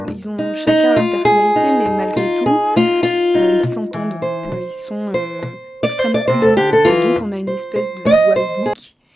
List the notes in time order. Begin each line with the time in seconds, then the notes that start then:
0.08 F2
0.39 D#4
0.67 D#4
0.96 A3 F4
1.25 G#4
1.56 D#4
1.86 F2
2.17 F4
2.46 G#4
2.76 A3 F4
3.03 F4
3.35 D#4
3.63 C3
3.94 E3
4.22 C5
4.52 E3
5.14 C5
5.43 C3
5.83 D5
5.99 C5
6.14 D5
6.28 C3 C5
6.42 A4
6.57 D3 G4
6.73 A4
6.85 E3 F4
7.16 F2
7.47 C5
7.76 C5
8.05 A3 D#5
8.36 C5
8.66 G#4